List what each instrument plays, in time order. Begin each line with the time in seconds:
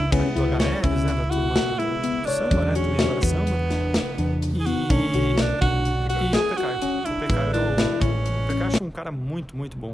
Already playing: tenor saxophone E4
0.12 picked electric bass C#2, grand piano G#3 B3 E4, tenor saxophone B3, tine electric piano C#4, kick, crash
0.36 picked electric bass C#2, tine electric piano E4, closed hi-hat
0.59 tenor saxophone C#4, snare, closed hi-hat
0.83 picked electric bass C#2, tine electric piano C#4, tenor saxophone E4, kick, closed hi-hat
1.08 closed hi-hat
1.30 tine electric piano E4, tenor saxophone F#4, closed hi-hat
1.56 tine electric piano F#4, snare, closed hi-hat
1.78 grand piano G#3 B3 E4, tenor saxophone E4, tine electric piano E4, closed hi-hat
2.04 tine electric piano B3, closed hi-hat
2.26 tenor saxophone D4, tine electric piano C#5, closed hi-hat
2.51 picked electric bass E2, grand piano D3 F#3 G#3 C#4, kick, closed hi-hat
2.75 tenor saxophone C#4, tine electric piano F#4, closed hi-hat
2.99 tine electric piano F#4, snare, closed hi-hat
3.23 picked electric bass E2, tenor saxophone B3, kick, closed hi-hat
3.47 closed hi-hat
3.70 tine electric piano D4, snare, closed hi-hat
3.94 snare, closed hi-hat
4.18 picked electric bass E2, tine electric piano D4, closed hi-hat
4.42 closed hi-hat
4.60 tenor saxophone G#4
4.66 tine electric piano B3, tenor saxophone F#4, closed hi-hat
4.90 picked electric bass B1, grand piano D3 A3 C#4, tenor saxophone C#4, tine electric piano D4, kick, closed hi-hat
5.14 picked electric bass B1, tine electric piano F#4, closed hi-hat
5.38 tenor saxophone D4, snare, closed hi-hat
5.61 picked electric bass B1, tine electric piano D4, tenor saxophone F#4, kick, closed hi-hat
5.85 closed hi-hat
6.09 tenor saxophone F#4, tine electric piano F#4, closed hi-hat
6.33 tenor saxophone G#4, tine electric piano G#4, snare, closed hi-hat
6.58 tenor saxophone F#4, tine electric piano F#4, closed hi-hat
6.82 tine electric piano C#4, closed hi-hat
7.05 tine electric piano D4, tenor saxophone E4, closed hi-hat
7.29 picked electric bass A1, grand piano E3 G#3 B3, kick, closed hi-hat
7.53 tenor saxophone D4, tine electric piano E4, closed hi-hat
7.78 tine electric piano E4, snare, closed hi-hat
8.01 picked electric bass A1, tenor saxophone C#4, kick, closed hi-hat
8.26 closed hi-hat
8.50 tine electric piano C#4, closed hi-hat
8.74 snare, closed hi-hat